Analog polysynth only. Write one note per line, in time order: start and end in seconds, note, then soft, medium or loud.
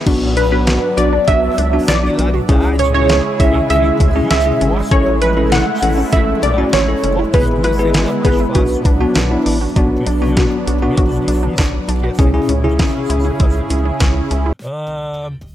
0.37 0.51 B4 medium
0.52 0.99 B4 medium
0.97 1.29 D5 loud
1.28 1.90 E5 loud
1.88 2.31 D5 medium
2.79 2.93 C#5 medium
2.94 3.41 C#5 loud
3.40 3.69 E5 loud
3.70 4.27 E5 loud
4.31 4.93 E5 loud
4.91 5.23 C#5 loud
5.22 5.53 B4 loud
5.52 6.14 F#5 loud
6.13 6.44 E5 loud
6.43 6.74 D5 loud
6.73 7.36 C#5 loud
7.34 7.63 B4 loud
7.64 8.24 B4 loud
8.25 9.12 B4 medium